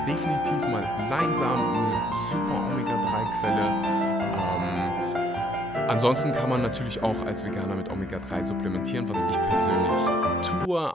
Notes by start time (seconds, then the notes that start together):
Already playing: D2 G5 A5
0.08 F3 C4 D4
0.24 G5
0.45 F3 C4 D4
0.63 F5
0.82 A#1 G5
0.99 F5
1.19 F3 A#3 D4 D6
1.37 C6
1.56 F3 A#3 D4 A#5
1.74 A5
1.92 A#1 A#5
2.12 C6
2.30 G3 A#3 D4
2.48 A#5
2.69 G3 A#3 D4
2.87 A5
3.07 A#1 A#5
3.26 A5
3.44 G3 C4 E4 G5
3.61 A#5
3.83 G3 C4 E4 A5
4.01 E5
4.20 A1 F5
4.38 A5
4.59 F3 C4 F4
4.76 G5
4.97 F3 C4 F4
5.15 F5
5.34 A#1 G5
5.54 F5
5.75 D3 A#3 G4 E5
5.95 D5
6.15 D3 A#3 G4 E5
6.36 D5
6.56 C2 C5
7.02 C3 A3 F4
7.47 C3 A3 F4
7.89 C2
8.30 C3 G3 E4
8.74 C3 G3 E4
9.14 F2 A4 A5
9.32 G4 G5
9.50 C3 A3 F4 A4 A5
9.70 A#4 A#5
9.89 C3 A3 F4 C5 C6
10.07 D5 D6
10.23 F2 D5 D6
10.60 D3 B3 G4